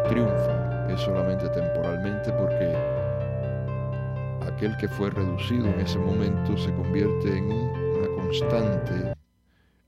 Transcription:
harp
Already playing: D4 G4 G5
0.04 B1 D5
0.26 B2 G4
0.48 D4 F5
0.71 G4
0.92 D5
1.15 G4
1.39 D5
1.61 G4
1.84 G5
2.05 D4 G4
2.27 B2 D5
2.50 D4 G4
2.73 C2 C5
2.96 G2 G4
3.20 C4 E5
3.43 G4
3.68 C5
3.92 G4
4.16 C5
4.41 G4
4.66 G5
4.91 C4 G4
5.15 G2 C5
5.40 C4 G4
5.64 F1 F2 C5
5.88 C3 A4
6.12 C4 F5
6.37 A4
6.59 C5
6.84 A4
7.06 C5
7.28 A4
7.51 A5
7.74 C4 A4
7.94 C3 C5
8.18 C4 A4
8.41 A#1 D5
8.64 A#2 G4
8.86 D4 G5
9.06 G4

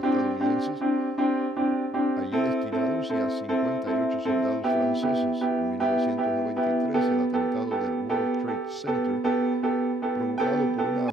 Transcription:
upright piano
0.03 C4 D4 G4
0.40 C4 D4 G4
0.81 C4 D4 G4
1.18 C4 D4 G4
1.57 C4 D4 G4
1.94 C4 D4 G4
2.32 C4 E4 A4
2.72 C4 E4 A4
3.09 C4 E4 A4
3.49 C4 E4 A4
3.86 C4 E4 A4
4.25 C4 E4 A4
4.64 B3 E4 G4
5.02 B3 E4 G4
5.41 B3 E4 G4
5.80 B3 E4 G4
6.17 B3 E4 G4
6.56 B3 E4 G4
6.94 B3 G4 A4
7.33 B3 G4 A4
7.71 B3 G4 A4
8.09 B3 G4 A4
8.48 G4 A4
8.87 B3 G4 A4
9.24 B3 G4 A4
9.62 B3 G4 A4
10.02 B3 G4 A4
10.38 B3 G4 A4 G5
10.78 B3 G4 A4

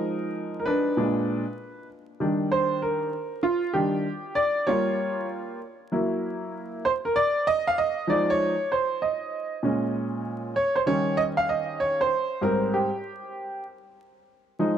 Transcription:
upright piano
Already playing: F3 G#3 D#4 A#4
0.60 A#4
0.66 D4 B4
0.97 A#2 G#3 D4
2.20 D#3 G3 D4
2.52 C5
2.82 A#4
3.43 F4
3.73 D#3 G3 D4 G4
4.35 D5
4.67 G3 A#3 F4 C#5
5.92 F#3 A#3 E4
6.85 C5
7.05 A#4
7.16 D5
7.47 D#5
7.67 F5
7.78 D#5
8.07 F3 G#3 D#4 D5
8.30 C#5
8.72 C5
9.02 D#5
9.63 A#2 G#3 C#4
10.56 C#5
10.76 C5
10.86 D#3 G3 C#4 C#5
11.17 D#5
11.37 F5
11.49 D#5
11.80 C#5
12.01 C5
12.41 G#2 G3 C4 A#4
12.74 G4
14.59 F3 G#3 D#4

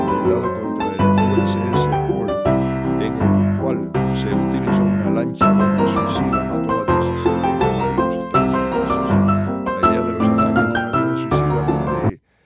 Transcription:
upright piano
Already playing: F#1 F#2 A3 C4 D#4 G4 A4 C5 G5 A5 C6
0.08 B4 B5
0.25 F#2 F#3
0.43 C5 C6
0.62 A3 C4 D#4
0.80 A4 A5
0.99 G1 G2 B4 B5
1.18 A4 A5
1.37 F3 G3 D4
1.73 D2 D3 B4 B5
1.92 G4 G5
2.09 F3 G3 D4
2.28 D4 D5
2.45 C2 C3 E4 E5
2.84 E3 G3 C4
3.20 G1 G2
3.59 E3 G3 C4
3.94 C2 C3
4.31 E3 G3 C4
4.67 G1 G2
5.05 E3 G3 C4
5.41 G1 G2 E5 E6
5.59 C5 C6
5.78 E3 A#3 C4 A#4 A#5
5.96 D5 D6
6.15 C2 C3
6.33 E5 E6
6.51 E3 A#3 C4
6.69 C5 C6
6.88 F1 F2 C5 C6
7.25 F3 A3 C4 A4 A5
7.43 G4 G5
7.60 C2 C3 A4 A5
7.80 A#4 A#5
7.98 F3 A3 C4 C5 C6
8.34 C2 C3 E5 E6
8.54 C5 C6
8.72 G3 A#3 C4 A#4 A#5
8.90 D5 D6
9.09 G1 G2
9.28 E5 E6
9.46 G3 A#3 C4
9.66 C5 C6
9.83 F2 A3 E5 E6
10.20 A2 C4 D5 D6
10.38 E5 E6
10.56 A#2 D4 F5 F6
10.75 G5 G6
10.93 C3 E4 E5 E6
11.31 D2 D3 D5 D6
11.50 A#4 A#5
11.68 F3 A3 D4 A4 A5
11.87 C5 C6
12.04 A1 A2

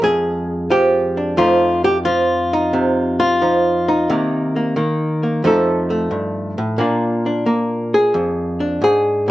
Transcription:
hollow-body jazz guitar
Already playing: F3 G#3 D4
0.02 F2 G#4
0.70 F3 G4
1.17 D4
1.37 F2 F3 A3 D#4 F4
1.84 G4
2.05 F3 F4
2.53 D#4
2.73 C3
3.20 F4
3.42 F3 D#4
3.88 D#4
4.10 C3 D#3 A#3
4.56 A#3
4.76 D#3 A#3
5.23 A#3
5.44 F2 F3 A3 D#4 A4
5.90 A3
6.11 G2
6.58 A2
6.78 A#2 A#3 D4 F4
7.26 D4
7.46 A#3
7.94 G#4
8.14 F2
8.60 D4
8.82 G#2 G#4
9.28 A#2

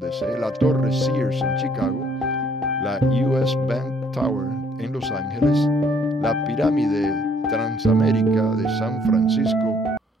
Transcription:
handpan
Already playing: C3 C5
0.22 D5
0.61 C3 C4 C5
1.01 C5
1.41 G5
1.82 C4
2.21 G5
2.62 G5
3.01 C3 C4 C5
3.42 C5
4.22 C4
5.03 G5
5.42 D3 D4 D5
5.83 D5
6.24 G5
6.63 D4
7.04 G5
7.44 G5
7.85 A2 A3 A4
8.27 A4
8.65 F#5
9.05 A3
9.46 E5
9.85 F#5

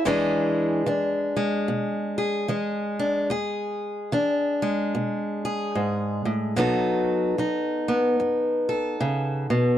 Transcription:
steel-string acoustic guitar
0.05 E2 E3 G#3 D4 G#4
0.86 E3 D4
1.36 G#3
1.68 B2
2.18 G#4
2.48 E3 G#3
2.99 D4
3.30 E2 G#4
4.12 E3 D4
4.62 G#3
4.95 B2
5.45 G#4
5.75 G#2
6.25 A2
6.56 B2 F#3 B3 D#4 A4
7.38 F#3 D#4
7.88 B3
8.20 F#2
8.69 A4
9.00 C#3
9.50 B2

